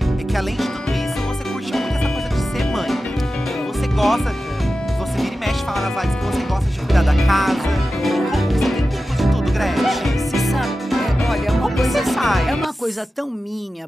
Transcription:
0.01 E1 F#3 B3 D4 F#4, kick, closed hi-hat
0.08 G3
0.30 kick, closed hi-hat
0.47 G1, snare
0.59 D4, snare, closed hi-hat
0.76 muted upright bass stroke
0.87 B1 D4 E4 G4 B4, kick, closed hi-hat
1.15 G1 D4 G4 B4, closed hi-hat
1.45 G3 B3 D4 F#4 G4, closed hi-hat
1.62 snare, closed hi-hat
1.73 E4, muted upright bass stroke, snare, closed hi-hat
1.90 G1, kick
2.01 D4 G4 B4, kick, open hi-hat
2.19 D#1, closed hi-hat
2.31 E1 F#3 B3 D4 F#4, kick, closed hi-hat
2.37 G3
2.59 D4 E4 G4 B4, kick, closed hi-hat
2.77 snare
2.88 D4, muted upright bass stroke, snare, closed hi-hat
3.05 G1 D4 G4 B4
3.16 B3, kick, open hi-hat
3.34 B1 D4 G4 C#5
3.46 B3 D4 G4 B4, closed hi-hat
3.74 B1 G3 B3 D4 G4, closed hi-hat
3.91 kick, snare
4.02 D4 G4 B4, snare, closed hi-hat
4.20 E2, kick
4.32 open hi-hat
4.49 G#1
4.60 A1 G3 B3 C#4 E4, kick, closed hi-hat
4.88 kick, closed hi-hat
5.06 B1, snare
5.18 snare, closed hi-hat
5.35 muted upright bass stroke
5.46 E2 C#4 G4 B4, kick, open hi-hat
5.75 A2 B3 C#4 G4 B4, closed hi-hat
6.04 A2 G3 B3 C#4 E4, kick, closed hi-hat
6.21 G2, snare, closed hi-hat
6.32 E2, snare, closed hi-hat
6.50 kick
6.61 A#1, kick, open hi-hat
6.78 B1, closed hi-hat
6.89 C2 G3 B3 D4 E4 D5 E5, kick, crash
7.18 B3 D4 E4 G4 B4 E5, kick, closed hi-hat
7.36 G3 C4 E4 C5, snare
7.47 snare, closed hi-hat
7.64 D2 A3 D4 E4 F#4 A4 B4
7.76 G3 B3 E4 B4, kick, open hi-hat
7.92 G2 D4 E4 C5
8.03 G3 B3 D4 E4 F4 B4, closed hi-hat
8.11 F#4
8.22 G3 C4 E4 C5
8.34 G2 B3 D4 G4 D5, closed hi-hat
8.50 kick, snare, closed hi-hat
8.61 D4 E4 B4, snare, closed hi-hat
8.79 C3, kick
8.91 open hi-hat
9.08 B1, closed hi-hat
9.19 C2 G3 B3 D4 E4, kick, closed hi-hat
9.48 kick, closed hi-hat
9.65 D2 G3 C4 E4 C5, snare
9.76 G3 B3 E4 B4, snare, closed hi-hat
9.94 muted upright bass stroke
10.05 G1 D4 E4 B4, kick, closed hi-hat
10.33 B1 G3 B3 D4 E4 B4, closed hi-hat
10.51 G3 C4 E4 C5
10.63 B3 D4 G4 D5, closed hi-hat
10.80 closed hi-hat
10.90 G3 C4 E4 C5, muted upright bass stroke, snare, closed hi-hat
11.08 B1, kick
11.19 D4 E4 B4, kick, open hi-hat
11.37 C#2, closed hi-hat
11.49 D2 F#3 B3 C4 E4 A4 F#5, kick, closed hi-hat
11.77 C4 E4 F#4 B4 E5, kick, closed hi-hat
11.95 A3 C4 F#4 C5, snare
12.06 muted upright bass stroke, snare, closed hi-hat
12.22 E2 F#3 A3 C4 E4 F#4 A4 B4
12.33 F#3 B3 E4 B4, kick, closed hi-hat
12.52 F#2 C4 F#4 C5

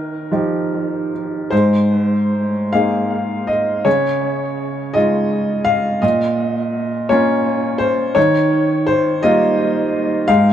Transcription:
Already playing: D#3 A#4
0.32 F3 D#4 G4
1.50 G#2 C5
2.73 A#3 D#4 G#4 F5
3.47 D#5
3.85 C#3 C#5
4.94 G#3 D#4 F4 D#5
5.65 F5
6.02 A#2 D#5
7.09 A#3 C#4 F4 C#5
7.78 C5
8.15 D#3 C#5
8.87 C5
9.23 G3 A#3 F4 D#5
10.28 G#2 F5

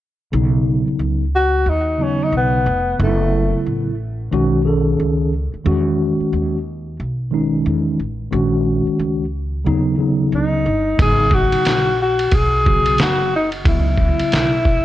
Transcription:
0.32 B1 C#3 F#3 B3 D#4
0.87 muted upright bass stroke
0.99 C#2
1.35 F#4
1.66 D#2 D#4
1.98 C#3 F#3 B3 D#4
2.03 C#4
2.24 D#4
2.33 B1
2.37 B3
2.66 F1
2.98 F#1 C#3 F#3 B3 D#4
3.03 A3 E4
3.53 muted upright bass stroke
3.67 A1
4.31 B1 D#3 G#3 C#4 F#4
4.65 D#3 C#4 G#4 A4
5.00 C#2
5.54 muted upright bass stroke
5.64 E2 D#3 G#3 C#4 F#4
6.20 muted upright bass stroke
6.32 D#2
7.00 B1
7.31 D#3 G#3 C#4 D#4
7.66 E2
7.99 A1
8.31 A#1 D#3 G#3 C#4 F#4
8.87 muted upright bass stroke
8.99 C#2
9.65 D#2 C#3 F#3 B3 D#4
9.97 C#3 F#3 B3 D#4
10.32 C#2 D#4
10.66 G1
10.97 G#1 C#3 F#3 B3 D#4, kick, ride
11.02 G#4
11.31 F#4, kick
11.52 muted upright bass stroke, ride
11.65 A#1, snare, hi-hat pedal, ride
12.02 F#4
12.19 ride
12.32 B1 G#4, kick, ride
12.65 C#3 F#3 B3 F#4, kick
12.86 ride
12.99 F#1 F#4, snare, hi-hat pedal, ride
13.36 D#4
13.52 ride
13.65 C#2 C#3 F#3 B3 E4, kick, ride
13.98 kick
14.20 muted upright bass stroke, ride
14.32 B1, snare, hi-hat pedal, ride
14.65 kick

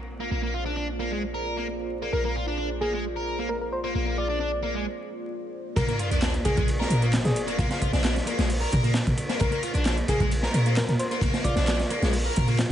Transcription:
Already playing: A#1 A#3 F4 G#4 C5 D5, impact
0.20 A#3
0.31 A#1 A#3
0.43 A#3
0.54 F4
0.66 D4
0.77 D4
1.00 A#3
1.11 G#3
1.34 A#4
1.57 A#3
2.02 A#3
2.13 A#1 A#3 A#4
2.25 A#3 A#4
2.36 F4
2.48 D4
2.59 D4
2.81 A#3 G#4
2.93 G#3
3.16 A#4
3.39 A#3
3.49 A#4
3.61 A#4
3.72 C5
3.84 A#3 C5
3.95 A#1 A#3
4.07 A#3
4.18 F4 D5
4.30 D4
4.40 D4
4.63 A#3
4.75 G#3
5.76 A#1 A#3 F4 G#4 A#4 C5 D5, kick, closed hi-hat, ride, sub drop
5.88 A#3 A#4, closed hi-hat
5.99 F4, closed hi-hat, ride
6.11 A#1 D4, closed hi-hat, ride
6.22 D4, snare, clap, closed hi-hat, ride
6.34 closed hi-hat
6.45 A#3 G#4, kick, closed hi-hat, ride
6.57 A#1 G#3, kick, closed hi-hat
6.68 closed hi-hat, ride
6.80 A#4, snare
6.90 A#2, closed hi-hat, ride
7.02 A#3, closed hi-hat
7.13 snare, clap, closed hi-hat, ride
7.25 A#2 G#4, snare, closed hi-hat
7.36 closed hi-hat, ride
7.48 A#3, closed hi-hat, ride
7.59 A#1 A#3 F4, kick, closed hi-hat, ride
7.71 A#3 F4, snare, closed hi-hat
7.82 F4, kick, closed hi-hat, ride
7.93 A#1 D4, snare, closed hi-hat
8.04 D4, snare, clap, closed hi-hat, ride
8.16 snare, closed hi-hat
8.27 A#3, closed hi-hat, ride
8.38 A#1 G#3, snare, closed hi-hat
8.50 closed hi-hat, open hi-hat
8.61 A#4
8.73 A#2, kick, closed hi-hat, ride
8.84 A#3, closed hi-hat, ride
8.94 snare, clap, closed hi-hat, ride
9.07 A#2, kick, closed hi-hat
9.17 closed hi-hat, ride
9.29 A#3, snare, closed hi-hat
9.40 A#1 A#3 A#4 F5, kick, closed hi-hat, ride
9.52 A#3 A#4, closed hi-hat
9.63 F4, closed hi-hat, ride
9.74 A#1 D4, closed hi-hat, ride
9.85 D4, snare, clap, closed hi-hat, ride
9.98 closed hi-hat
10.08 A#3 G#4, kick, closed hi-hat, ride
10.20 A#1 G#3, kick, closed hi-hat
10.31 closed hi-hat, ride
10.43 A#4, snare
10.54 A#2, closed hi-hat, ride
10.66 A#3, closed hi-hat
10.76 A#4, snare, clap, closed hi-hat, ride
10.88 A#2 A#4, snare, closed hi-hat
10.99 C5, closed hi-hat, ride
11.11 A#3 C5, closed hi-hat, ride
11.21 A#1 A#3, kick, closed hi-hat, ride
11.34 A#3, snare, closed hi-hat
11.44 F4 D5, kick, closed hi-hat, ride
11.56 A#1 D4, snare, closed hi-hat
11.67 D4, snare, clap, closed hi-hat, ride
11.80 snare, closed hi-hat
11.90 A#3, closed hi-hat, ride
12.02 A#1 G#3, snare, closed hi-hat
12.13 closed hi-hat, open hi-hat
12.25 A#4
12.36 A#2, kick, closed hi-hat, ride
12.48 A#3, closed hi-hat, ride
12.59 snare, clap, closed hi-hat, ride

